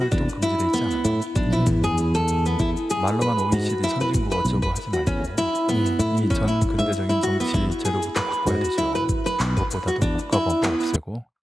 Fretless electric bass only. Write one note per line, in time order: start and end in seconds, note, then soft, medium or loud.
0.12 0.26 E2 medium
1.05 1.19 A2 medium
1.36 1.62 B1 medium
1.66 2.56 E2 medium
2.59 2.74 E2 medium
3.52 3.66 G#2 medium
4.45 4.59 B1 medium
5.07 5.21 E2 medium
5.99 6.31 A2 medium
6.31 6.45 E2 medium
6.78 6.90 G#2 medium
7.54 7.68 E2 medium
8.47 8.61 G#2 medium
9.40 9.54 B1 medium
10.02 10.16 E2 medium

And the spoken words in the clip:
활동 금지돼 있지 않아요. 예. 음. 아, 말로만 OECD 선진국 어쩌고 하지 말고 예. 이전 근대적인 정치 제도부터 바꿔야 되죠. 무엇보다도 국가범법 없애고